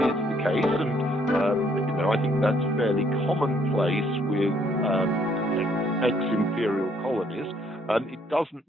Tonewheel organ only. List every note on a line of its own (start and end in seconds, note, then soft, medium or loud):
0.00 0.12 A3 medium
0.00 0.12 B3 medium
0.00 0.12 D4 medium
0.00 0.12 G4 medium
0.00 0.12 A4 loud
0.63 0.76 A3 medium
0.63 0.76 B3 medium
0.63 0.76 D4 medium
0.63 0.76 G4 medium
0.63 0.77 A4 loud
1.27 1.41 A3 medium
1.27 1.41 B3 medium
1.27 1.41 D4 medium
1.27 1.41 G4 medium
1.27 1.41 B4 loud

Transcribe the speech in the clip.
is the case, and um, you know I think that's fairly commonplace with um, ex-imperial colonies. Um, it doesn't